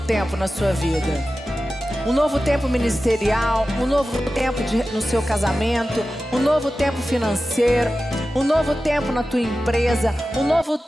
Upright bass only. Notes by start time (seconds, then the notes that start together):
Already playing: D2
0.57 C2
1.47 G1
2.34 C2
3.24 G1
4.13 G1
5.00 D2
5.90 B1
6.79 E2
7.67 A1
8.55 E1
9.43 D2
10.32 B1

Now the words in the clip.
tempo na sua vida? Um novo tempo ministerial, um novo tempo de, no seu casamento, um novo tempo financeiro, um novo tempo na tua empresa, um novo